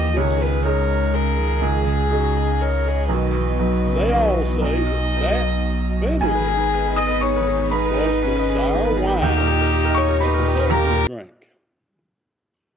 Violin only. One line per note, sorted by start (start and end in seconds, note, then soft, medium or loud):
0.00 0.18 D#5 medium
0.16 0.43 C#5 medium
0.41 0.65 B4 medium
0.66 1.16 C#5 medium
1.14 1.65 A#4 medium
1.64 2.63 G#4 medium
2.61 3.09 C#5 medium
3.09 4.08 B4 medium
4.12 4.66 B4 soft
4.65 6.03 D#5 soft
6.22 6.99 G#4 medium
6.98 7.23 D#5 medium
7.22 7.72 C#5 medium
7.73 8.95 B4 medium
9.23 9.99 G4 medium
9.97 10.24 C#5 medium
10.23 10.73 B4 medium
10.72 11.07 A#4 medium